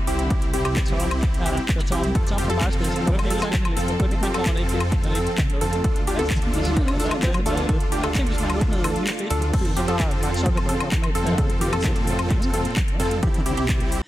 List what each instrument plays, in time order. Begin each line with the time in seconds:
Already playing: string section C3 G3 E4
0.07 detuned saw bass C2, supersaw synth C4 E4 G4, synth pluck G4, open hi-hat
0.19 closed hi-hat
0.30 supersaw synth C4 E4 G4, synth pluck G4, kick, closed hi-hat
0.42 closed hi-hat
0.53 detuned saw bass C2, supersaw synth C4 E4 G4, synth pluck G4, open hi-hat
0.65 detuned saw bass C2, supersaw synth C4 E4 G4, synth pluck G4, closed hi-hat, high woodblock
0.76 kick, clap, closed hi-hat
0.88 closed hi-hat
1.00 open hi-hat
1.11 closed hi-hat, high woodblock
1.22 kick, clap, closed hi-hat
1.34 closed hi-hat
1.46 detuned saw bass C2, supersaw synth C4 E4 G4, synth pluck G4, open hi-hat
1.57 closed hi-hat
1.69 kick, clap, closed hi-hat
1.80 closed hi-hat
1.92 detuned saw bass C2, supersaw synth C4 E4 G4, synth pluck G4, open hi-hat
2.04 closed hi-hat
2.15 string section F3 C4 A4, supersaw synth C4 F4 A4, synth pluck A4, kick, closed hi-hat
2.27 closed hi-hat
2.38 detuned saw bass F2, supersaw synth C4 F4 G4, synth pluck G4, open hi-hat
2.50 detuned saw bass F2, supersaw synth C4 F4 A4, synth pluck A4, closed hi-hat
2.61 kick, clap, closed hi-hat
2.73 closed hi-hat
2.84 open hi-hat
2.96 closed hi-hat
3.07 kick, closed hi-hat
3.19 closed hi-hat, high woodblock
3.30 detuned saw bass F2, supersaw synth C4 F4 A4, synth pluck A4, open hi-hat
3.42 closed hi-hat, high woodblock
3.53 kick, clap, closed hi-hat
3.65 closed hi-hat, high woodblock
3.77 detuned saw bass F2, supersaw synth C4 F4 A4, synth pluck A4, open hi-hat
3.88 closed hi-hat
4.00 supersaw synth C4 F4 A4, synth pluck A4, kick, closed hi-hat
4.11 closed hi-hat
4.23 detuned saw bass F2, supersaw synth C4 F4 G4, synth pluck G4, open hi-hat
4.34 detuned saw bass F2, supersaw synth C4 F4 A4, synth pluck A4, closed hi-hat, high woodblock
4.46 kick, clap, closed hi-hat
4.57 closed hi-hat
4.69 open hi-hat
4.80 closed hi-hat, high woodblock
4.92 kick, clap, closed hi-hat
5.04 closed hi-hat
5.15 detuned saw bass F2, supersaw synth C4 F4 A4, synth pluck A4, open hi-hat
5.27 closed hi-hat
5.38 kick, clap, closed hi-hat
5.50 closed hi-hat
5.61 detuned saw bass F2, supersaw synth C4 F4 A4, synth pluck A4, open hi-hat
5.73 closed hi-hat
5.84 string section D3 A3 F4, supersaw synth D4 F4 A4, synth pluck A4, kick, closed hi-hat
5.96 closed hi-hat
6.07 detuned saw bass D2, supersaw synth D4 F4 G4, synth pluck G4, open hi-hat
6.19 detuned saw bass D2, supersaw synth D4 F4 A4, synth pluck A4, closed hi-hat
6.30 kick, clap, closed hi-hat
6.42 closed hi-hat
6.53 open hi-hat
6.65 closed hi-hat
6.77 kick, closed hi-hat
6.88 closed hi-hat, high woodblock
7.00 detuned saw bass D2, supersaw synth D4 F4 A4, synth pluck A4, open hi-hat
7.11 closed hi-hat, high woodblock
7.22 kick, clap, closed hi-hat
7.34 closed hi-hat, high woodblock
7.46 detuned saw bass D2, supersaw synth D4 F4 A4, synth pluck A4, open hi-hat
7.57 closed hi-hat
7.69 supersaw synth D4 F4 A4, synth pluck A4, kick, closed hi-hat
7.80 closed hi-hat
7.92 detuned saw bass D2, supersaw synth D4 F4 G4, synth pluck G4, open hi-hat
8.03 detuned saw bass D2, supersaw synth D4 F4 A4, synth pluck A4, closed hi-hat, high woodblock
8.15 kick, clap, closed hi-hat
8.27 closed hi-hat
8.38 open hi-hat
8.50 closed hi-hat, high woodblock
8.61 kick, clap, closed hi-hat
8.73 closed hi-hat
8.84 detuned saw bass D2, supersaw synth D4 F4 A4, synth pluck A4, open hi-hat, high woodblock
8.96 closed hi-hat
9.07 clap, closed hi-hat
9.19 closed hi-hat
9.30 detuned saw bass D2, supersaw synth D4 F4 A4, synth pluck A4, open hi-hat
9.42 closed hi-hat
9.53 string section F3 C4 A4, supersaw synth C4 F4 A4, synth pluck A4, kick, closed hi-hat, crash
9.65 closed hi-hat
9.77 detuned saw bass F2, supersaw synth C4 F4 G4, synth pluck G4, open hi-hat
9.88 detuned saw bass F2, supersaw synth C4 F4 A4, synth pluck A4, closed hi-hat
9.99 kick, clap, closed hi-hat
10.11 closed hi-hat
10.23 open hi-hat
10.34 closed hi-hat
10.46 kick, closed hi-hat
10.57 closed hi-hat, high woodblock
10.69 detuned saw bass F2, supersaw synth C4 F4 A4, synth pluck A4, open hi-hat
10.80 closed hi-hat, high woodblock
10.92 kick, clap, closed hi-hat
11.04 closed hi-hat, high woodblock
11.15 detuned saw bass F2, supersaw synth C4 F4 A4, synth pluck A4, open hi-hat
11.27 closed hi-hat
11.38 supersaw synth C4 F4 A4, synth pluck A4, kick, closed hi-hat
11.50 closed hi-hat
11.61 detuned saw bass F2, supersaw synth C4 F4 G4, synth pluck G4, open hi-hat
11.73 detuned saw bass F2, supersaw synth C4 F4 A4, synth pluck A4, closed hi-hat, high woodblock
11.84 kick, clap, closed hi-hat
11.96 closed hi-hat
12.07 open hi-hat
12.19 closed hi-hat, high woodblock
12.30 kick, clap, closed hi-hat
12.42 closed hi-hat
12.53 detuned saw bass F2, supersaw synth C4 F4 A4, synth pluck A4, open hi-hat
12.65 closed hi-hat
12.76 kick, clap, closed hi-hat
12.88 closed hi-hat
13.00 detuned saw bass F2, supersaw synth C4 F4 A4, synth pluck A4, open hi-hat
13.11 closed hi-hat
13.23 string section C3 G3 E4, supersaw synth C4 E4 G4, synth pluck G4, kick, closed hi-hat
13.34 closed hi-hat
13.46 detuned saw bass C2, supersaw synth C4 E4 G4, synth pluck G4, open hi-hat
13.57 detuned saw bass C2, supersaw synth C4 E4 G4, synth pluck G4, closed hi-hat
13.69 kick, clap, closed hi-hat
13.80 closed hi-hat
13.92 open hi-hat